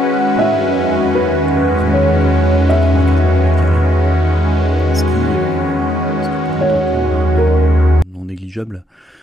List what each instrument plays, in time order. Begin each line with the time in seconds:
Already playing: synth drone E2, ambient pad D#3 G#3 C#4 F#4 B4, glass harmonica F#4 F#5, felt piano F#5
0.39 felt piano E5
1.15 felt piano B4
1.93 felt piano C#5
2.69 felt piano E5
5.86 synth drone D#2
6.61 felt piano C#5
7.34 ambient pad A#4, felt piano A#4